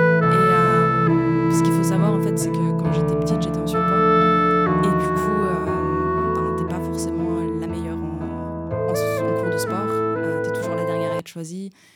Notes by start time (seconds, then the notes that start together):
Already playing: A1 E3 A3 E4 B4
0.21 C2 A4
0.64 E3 A3
0.69 E4
1.08 E3 A3 E4
1.53 E3 A3 E4
1.98 E3 A3 E4
2.41 E3 A3 E4
2.84 D2
3.29 F3 A3 D4
3.74 F3 A3 D4 A4
4.20 F3 A3 D4
4.66 D#2 F#4
5.15 F#3 A3 C4
5.66 E2 F#4
6.16 A3 B3 E4
6.67 A3 B3 E4
7.18 A3 B3 E4
7.69 E2
8.20 G#3 B3 E4
8.70 A2 C5
8.94 D5
9.18 A3 C4 E4 C5
9.44 B4
9.67 A3 C4 E4 A4
10.15 A3 C4 E4 B4
10.63 A3 C4 E4 C5
11.09 A3 C4 E4